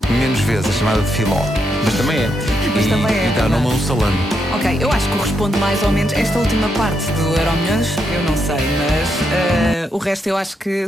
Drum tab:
HH |o-o-o-o-o-o-o-o-|o-o-o-o-o-o-o-o-|o-o-o-o-o-o-o-o-|o-o-o-o-o-o-----|
SD |----o----o-oo---|----o----o--o---|----o----o-oo---|----o----o-oo---|
T2 |----------------|----------------|----------------|--------------o-|
FT |----------------|----------------|----------------|---------------o|
BD |o-----o---o-----|o-----o---o-----|o-----o---o-----|o-----o---o-----|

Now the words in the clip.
Menos vezes é chamada de Filó. Mas também é. Mas e, também é, E dá nome a um salame. Ok, eu acho que corresponde mais ou menos. Esta última parte do Euromilhões, eu não sei, mas eh, o resto eu acho que